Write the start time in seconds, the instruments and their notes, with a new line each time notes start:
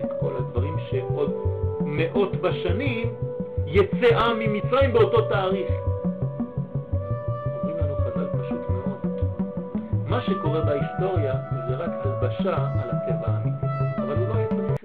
Already playing: analog synth lead C#5
0.04 analog synth bass B3
0.21 analog synth bass D3, analog synth lead B4
0.39 analog synth bass D3
0.57 analog synth bass G2, analog synth lead B4
0.74 analog synth bass B2
0.92 analog synth bass B2, analog synth lead G4
1.09 analog synth bass C#3
1.27 analog synth bass G3, analog synth lead A4
1.45 analog synth bass G2
1.62 analog synth bass G2
1.80 analog synth bass F#3
1.98 analog synth bass C#3
2.15 analog synth bass B3
2.33 analog synth bass D3
2.51 analog synth bass D3
2.68 analog synth bass G2, analog synth lead B4
2.86 analog synth bass B2
3.04 analog synth bass B2
3.22 analog synth bass C#3
3.39 analog synth bass G3
3.57 analog synth bass G2
3.75 analog synth bass G2
3.92 analog synth bass F#3
4.10 analog synth bass C#3, analog synth lead C#5
4.28 analog synth bass B3
4.46 analog synth bass D3
4.63 analog synth bass D3
4.81 analog synth bass G2, analog synth lead D5
4.98 analog synth bass B2
5.16 analog synth bass B2
5.34 analog synth bass C#3
5.51 analog synth bass G3, analog synth lead B4
5.69 analog synth bass G2
5.86 analog synth bass G2
6.04 analog synth bass F#3
6.22 analog synth bass C#3
6.39 analog synth bass B3
6.57 analog synth bass D3
6.75 analog synth bass D3
6.92 analog synth bass G2, analog synth lead D5
7.10 analog synth bass B2
7.28 analog synth bass B2
7.45 analog synth bass C#3
7.63 analog synth bass G3
7.81 analog synth bass G2
7.98 analog synth bass G2, analog synth lead C#5
8.16 analog synth bass F#3
8.33 analog synth bass C#3, analog synth lead B4
8.51 analog synth bass B3
8.69 analog synth bass G2
8.86 analog synth bass G3
9.04 analog synth bass F#3
9.21 analog synth bass G2
9.39 analog synth bass G3
9.57 analog synth bass F#3
9.74 analog synth bass A3
9.92 analog synth bass A2
10.10 analog synth bass A2, analog synth lead D5
10.27 analog synth bass G3
10.45 analog synth bass C#3, analog synth lead E5
10.63 analog synth bass A2
10.80 analog synth bass E3, analog synth lead F#5
10.98 analog synth bass E3
11.15 analog synth bass A2, analog synth lead E5
11.33 analog synth bass C#3
11.51 analog synth bass C#3
11.69 analog synth bass C#3
11.86 analog synth bass A3, analog synth lead C#5
12.04 analog synth bass A2
12.22 analog synth bass A2
12.39 analog synth bass G3
12.56 analog synth bass C#3, analog synth lead E5
12.74 analog synth bass A2
12.92 analog synth bass E3
13.10 analog synth bass E3
13.27 analog synth bass A2
13.45 analog synth bass C#3
13.62 analog synth bass C#3, analog synth lead E5
13.80 analog synth bass C#3
13.98 analog synth bass A3, analog synth lead D5
14.16 analog synth bass A2
14.33 analog synth bass A2, analog synth lead A4
14.51 analog synth bass G3
14.68 analog synth bass C#3, analog synth lead B4